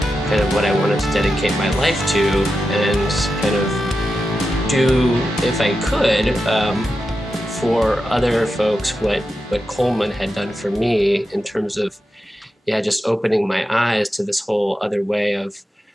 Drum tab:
CC |--------------x-|----------------|----------------|----------------|
RD |b---b---b---b---|----b---b---b---|b---b---b---b---|----------------|
HH |----------------|----------------|----------------|x---x---x---x---|
SD |---oo-------o---|--ooo-------o---|----o-------o---|----o-------o---|
BD |o--o----o-o---o-|---o----o-o-----|o----o--o-------|o--o----o-o-----|

CC |----------------|----------------|----------------|
RD |----------------|----------------|----------------|
HH |x---x---x---x---|x---x---x---x---|x---x---x---x---|
SD |----o------oo---|----o-------o---|----o-------o---|
BD |o--o----o-o---o-|---o----o-o-----|o----o--o-------|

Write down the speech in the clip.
kind of what I wanted to dedicate my life to, and kind of do, if I could, um, for other folks what what Coleman had done for me in terms of, yeah, just opening my eyes to this whole other way of